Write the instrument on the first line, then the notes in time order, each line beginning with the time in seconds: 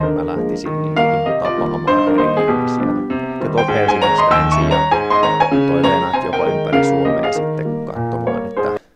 grand piano
0.03 D3 D4 A#4
0.36 F3 G#3 A#3
0.65 D#3
0.95 D#3 G3 A#3 A#4 F5
1.26 C3 G4 D#5
1.45 F4 D5
1.58 D#3 G3 A#3
1.87 G2 D#4 C5
2.07 D4 A#4
2.18 D#3 G3 A#3 D#4 C5
2.37 C4 G#4
2.48 B2 B3 G4
2.79 F3 G3 D4
3.10 C3
3.40 D#3 G3 C4
3.58 C5 G5
3.68 G#2
3.88 C5 G#5
4.01 D#3 G#3 C4 C#5 A#5
4.18 D#5 C6
4.31 D#2 G5 E6
4.52 E5 C#6
4.61 D#3 G3 C#4
4.71 C#5 A#5
4.91 G#2 C5 G#5
5.10 D#5 C6
5.22 D#3 G#3 C4 C#5 A#5
5.40 C#5 G#5
5.51 C#3
5.83 F3 G#3 C#4 C#5 A#5
6.13 C3 C5 G#5
6.33 A#4 G5
6.44 D#3 G#3 D#4
6.72 C#3 A#4 F5
7.05 F3 A#3 C#4 G4 D#5
7.24 G#4 F5
7.35 D#3 D#4 A#4
7.65 G3 A#3
7.95 A#2
8.26 G3 A#3 A#4 C#5
8.57 G#2 G#4 C5